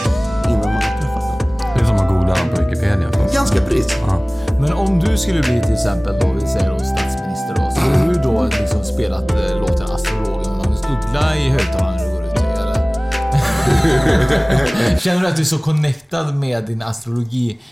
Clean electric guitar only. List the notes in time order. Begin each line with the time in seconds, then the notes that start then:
Already playing: B3 D4
0.05 A3 B4
0.44 C4
0.82 C4 G4 B4
1.59 C4 G4 B4
1.98 G4
2.36 B2
3.13 A#2 E4
3.51 A3
3.90 A3 D4 E4
4.67 A3 D4 E4
5.06 D4
6.21 C3 E4
6.60 G3
6.98 G3 B3 E4
7.75 G3 B3 E4
9.29 F3 A4
10.06 E4 A4
10.83 E4 A4
11.21 E4
12.36 A3 B4
12.75 C4
13.13 C4 G4 B4
13.90 C4 G4 B4
14.28 G4
14.67 B2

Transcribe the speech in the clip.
innan man har träffat den. Det är som att googla dem på Wikipedia. Fast, Ganska precis. ja. Men om du skulle bli till exempel då, vi säger då statsminister då, skulle du då liksom spelat eh, låten Astrologen med Magnus Uggla i högtalarna när du går ut, eller? Känner du att du är så connectad med din astrologi?